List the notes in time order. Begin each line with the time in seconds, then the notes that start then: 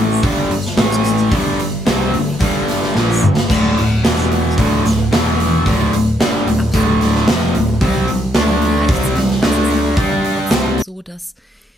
Already playing: A1 A2 E3 A3
0.23 G1 G2 D3 G3, kick, open hi-hat
0.50 G1 G2 D3, open hi-hat
0.65 snare
0.77 A1 A2 E3 A3, snare, open hi-hat
1.04 open hi-hat
1.31 G1 G2 D3 G3, kick, open hi-hat
1.58 G1 G2 D3, open hi-hat
1.85 C2 C3 G3 C4, snare, open hi-hat
2.13 G1 G2 D3, open hi-hat
2.39 G1 G2 D3 G3, kick, open hi-hat
2.68 snare, open hi-hat
2.82 snare
2.94 A#1 A#2 F3 A#3, snare
3.21 G1 G2 D3, mid tom
3.37 snare
3.49 D1 D2 A2 D3, kick, crash
3.76 D1 D2 A2, open hi-hat
4.03 E1 E2 B2 E3, snare, open hi-hat
4.32 open hi-hat
4.57 D1 D2 A2 D3, kick, open hi-hat
4.84 D1 D2 A2, snare, open hi-hat
5.11 E1 E2 B2 E3, snare, open hi-hat
5.40 open hi-hat
5.66 D1 D2 A2 D3, kick, open hi-hat
5.92 D1 D2 A2, open hi-hat
6.19 G1 G2 D3 G3, snare, open hi-hat
6.47 D1 D2 A2, open hi-hat
6.74 D1 D2 A2 D3, kick, open hi-hat
7.01 snare, open hi-hat
7.15 snare
7.27 F1 F2 C3 F3, snare, open hi-hat
7.54 D1 D2 A2, open hi-hat
7.81 C2 C3 G3 C4, kick, open hi-hat
8.08 C2 C3 G3, open hi-hat
8.34 D2 D3 A3 D4, snare, open hi-hat
8.62 open hi-hat
8.88 C2 C3 G3 C4, kick, open hi-hat
9.16 C2 C3 G3, snare, open hi-hat
9.30 snare
9.42 D2 D3 A3 D4, snare, open hi-hat
9.70 open hi-hat
9.97 G2 G3 D4 G4, kick, open hi-hat
10.25 open hi-hat
10.50 C2 C3 G3 C4, snare, open hi-hat
10.78 open hi-hat